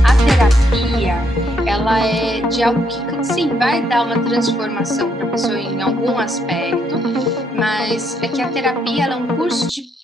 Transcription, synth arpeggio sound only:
0.08 0.12 A#3 medium
0.19 0.25 A#3 loud
0.29 0.34 A#3 loud
0.51 0.53 C#4 medium
0.72 0.77 A#3 loud
0.83 0.87 A#3 medium
0.94 0.98 A#3 loud
1.04 1.09 A#3 medium
1.47 1.54 C#4 medium
1.58 1.62 F4 loud
1.79 1.84 A#3 medium
1.90 1.96 A#3 loud
2.01 2.05 A#3 loud
2.22 2.25 C#4 medium
2.44 2.48 A#3 loud
2.55 2.59 A#3 medium
2.65 2.69 A#3 loud
2.76 2.80 A#3 medium
3.19 3.25 C#4 medium
3.29 3.34 F4 loud
3.51 3.55 A#3 medium
3.62 3.68 A#3 loud
3.72 3.77 A#3 loud
3.94 3.96 C#4 medium
4.15 4.19 A#3 loud
4.26 4.30 A#3 medium
4.37 4.41 A#3 loud
4.47 4.52 A#3 medium
4.90 4.97 C#4 medium
5.01 5.05 F4 loud
5.22 5.27 A#3 medium
5.33 5.39 A#3 loud
5.44 5.48 A#3 loud
5.65 5.68 C#4 medium
5.87 5.91 A#3 loud
5.97 6.02 A#3 medium
6.08 6.12 A#3 loud
6.19 6.23 A#3 medium
6.62 6.68 C#4 medium
6.72 6.77 F4 loud
6.94 6.98 A#3 medium
7.05 7.07 A#3 loud
7.15 7.22 C4 loud
7.37 7.39 C#4 medium
7.58 7.62 A#3 loud
7.69 7.73 A#3 medium
7.80 7.84 A#3 loud
7.90 7.94 A#3 medium
8.33 8.39 C#4 medium
8.44 8.48 F4 loud
8.65 8.69 A#3 medium
8.76 8.82 A#3 loud
8.87 8.91 A#3 loud
9.08 9.11 C#4 medium
9.29 9.34 A#3 loud
9.40 9.44 A#3 medium
9.51 9.55 A#3 loud
9.62 9.66 A#3 medium

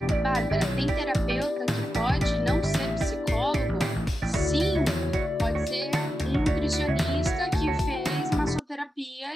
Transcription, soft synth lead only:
0.10 0.48 D5 loud
0.52 0.64 E5 loud
0.63 0.89 C#5 loud
0.90 1.91 D5 loud
2.22 2.60 D5 loud
2.64 3.03 E5 loud
3.02 3.81 D5 loud
4.35 4.78 D5 loud
4.76 4.89 E5 loud
4.88 5.16 C#5 loud
5.14 6.20 D5 loud
6.48 6.91 D5 medium
6.89 7.29 E5 medium
7.27 7.55 F#5 loud
7.54 7.96 A5 loud
7.95 8.33 F#5 loud

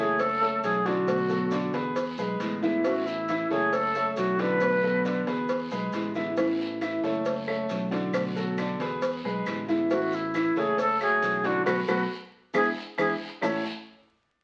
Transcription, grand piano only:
0.00 0.34 A3 medium
0.00 0.34 A4 medium
0.00 0.34 C#5 medium
0.41 0.78 A3 medium
0.41 0.78 A4 medium
0.41 0.78 C#5 medium
0.85 1.22 D3 medium
0.85 1.22 D4 medium
0.85 1.22 D5 medium
1.29 1.48 F#3 medium
1.29 1.48 F#4 medium
1.29 1.48 A4 medium
1.51 1.70 D3 medium
1.51 1.70 D4 medium
1.51 1.70 D5 medium
1.74 2.10 G#4 medium
1.74 2.10 B4 medium
2.18 2.54 G#3 medium
2.18 2.55 G#4 medium
2.18 2.55 B4 medium
2.63 2.81 E3 medium
2.63 2.81 E4 medium
2.63 2.81 E5 medium
2.85 3.21 E3 medium
2.85 3.21 E4 medium
2.85 3.21 E5 medium
3.29 3.47 E3 medium
3.29 3.47 E4 medium
3.29 3.47 E5 medium
3.51 3.87 A3 medium
3.51 3.87 A4 medium
3.51 3.87 C#5 medium
3.95 4.31 A3 medium
3.95 4.31 A4 medium
3.95 4.32 C#5 medium
4.39 4.75 D3 medium
4.39 4.75 D4 medium
4.39 4.76 D5 medium
4.83 5.01 F#3 medium
4.83 5.01 F#4 medium
4.83 5.01 A4 medium
5.05 5.23 D3 medium
5.05 5.23 D4 medium
5.05 5.23 D5 medium
5.27 5.63 G#4 medium
5.27 5.63 B4 medium
5.71 6.08 G#3 medium
5.71 6.08 G#4 medium
5.71 6.08 B4 medium
6.15 6.33 E3 medium
6.15 6.34 E4 medium
6.15 6.34 E5 medium
6.37 6.73 E3 medium
6.37 6.74 E4 medium
6.37 6.74 E5 medium
6.81 7.00 E3 medium
6.81 7.00 E4 medium
6.81 7.00 E5 medium
7.03 7.40 A3 medium
7.03 7.40 A4 medium
7.03 7.40 C#5 medium
7.47 7.84 A3 medium
7.47 7.84 A4 medium
7.47 7.84 C#5 medium
7.91 8.28 D3 medium
7.91 8.28 D4 medium
7.91 8.28 D5 medium
8.36 8.54 F#3 medium
8.36 8.54 F#4 medium
8.36 8.54 A4 medium
8.58 8.76 D3 medium
8.58 8.76 D4 medium
8.58 8.76 D5 medium
8.81 9.17 G#4 medium
8.81 9.17 B4 medium
9.25 9.61 G#3 medium
9.25 9.61 G#4 medium
9.25 9.61 B4 medium
9.69 9.87 E3 medium
9.69 9.87 E4 medium
9.69 9.87 E5 medium
9.91 10.27 E3 medium
9.91 10.27 E4 medium
9.91 10.27 E5 medium
10.34 10.52 E3 medium
10.34 10.53 E4 medium
10.34 10.53 E5 medium
10.57 10.93 A3 medium
10.57 10.93 A4 medium
10.57 10.93 C#5 medium
11.00 11.36 A3 medium
11.00 11.37 F#4 medium
11.00 11.37 C#5 medium
11.44 11.62 D3 medium
11.44 11.63 D4 medium
11.44 11.63 D5 medium
11.66 11.80 F#4 medium
11.66 11.80 A4 medium
11.66 11.80 B4 medium
11.88 12.02 F#4 loud
11.88 12.02 A4 loud
11.88 12.02 B4 loud
12.54 12.68 D4 medium
12.54 12.68 E4 medium
12.54 12.68 G#4 medium
12.98 13.12 D4 medium
12.98 13.12 E4 loud
12.98 13.12 G#4 medium
13.41 13.62 A3 medium
13.41 13.62 E4 medium
13.41 13.63 A4 medium
13.41 13.63 C#5 medium
13.41 13.63 E5 medium
13.41 13.63 A5 loud

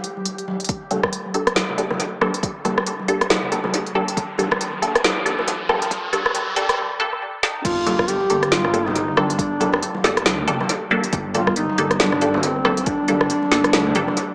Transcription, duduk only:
0.00 0.26 G4 loud
7.43 7.64 D#4 medium
7.65 8.10 F4 loud
8.09 8.54 G4 loud
8.52 8.88 F4 loud
8.87 9.19 D#4 loud
9.17 9.38 D4 medium
9.39 9.79 D4 medium
11.35 11.55 F4 medium
11.56 12.01 D#4 loud
12.00 12.45 D4 medium
12.43 12.88 C4 medium
12.87 14.35 D4 loud

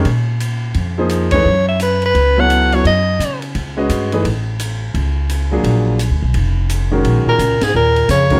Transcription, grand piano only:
0.98 1.30 F3 medium
0.98 1.30 A#3 medium
0.98 1.30 D#4 medium
0.98 1.31 G#4 medium
0.98 1.31 C5 medium
1.33 1.44 E3 medium
1.33 1.44 A3 medium
1.33 1.45 D#4 medium
1.33 1.45 G#4 medium
1.33 1.45 B4 medium
2.37 2.70 F#3 medium
2.37 2.70 B3 medium
2.37 2.70 E4 medium
2.37 2.70 A4 medium
2.37 2.70 C#5 medium
2.74 2.85 F#3 medium
2.74 2.85 B3 medium
2.74 2.85 E4 medium
2.74 2.85 A4 medium
2.74 2.85 C#5 medium
3.77 4.10 G#3 medium
3.77 4.10 C#4 medium
3.77 4.10 F#4 medium
3.77 4.10 B4 medium
3.77 4.10 D#5 medium
4.12 4.24 E3 medium
4.12 4.24 A3 medium
4.12 4.24 D#4 medium
4.12 4.25 G#4 medium
4.12 4.24 B4 medium
5.51 5.97 F#3 medium
5.51 5.97 A#3 medium
5.51 5.97 D4 soft
5.51 5.97 F4 soft
5.51 5.98 G#4 medium
6.91 7.37 D#3 medium
6.91 7.37 G#3 medium
6.91 7.37 C#4 medium
6.91 7.37 F#4 medium
6.91 7.38 A#4 medium
8.31 8.40 D#3 medium
8.31 8.40 G#3 medium
8.31 8.40 C#4 medium
8.31 8.40 F#4 medium
8.31 8.40 A#4 medium

